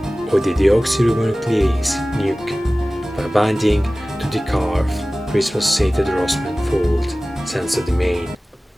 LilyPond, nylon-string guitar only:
\new Staff \with { instrumentName = "Nylon-string guitar" } { \time 4/4 \key f \minor \tempo 4 = 115 << { <f c' ees'>8 <f c' ees'>8 r16 <f c' ees'>8. <f c' ees'>16 r16 <f c' ees'>8 r16 <f c' ees'>8. | <f bes des'>16 r16 <f bes des'>8 r16 <f bes des'>8 <g bes e'>8. <g bes e'>8. <g bes e'>8 <aes ees' g'>16~ | <aes ees' g'>8 <aes ees' g'>8. <aes ees' g'>8 <aes ees' g'>8. <aes ees' g'>8 r16 <aes ees' g'>8 <f bes des'>16~ | <f bes des'>8 <f bes des'>8 r16 <f bes des'>8 <g bes e'>8. <g bes e'>8 r16 <g bes e'>8 <ees aes c'>16 | } \\ { aes,4 ees4 aes,4 ees4 | g,4 g,4 c4 g,4 | f4 c4 f4 c4 | g,4 g,4 c4 g,4 | } >> }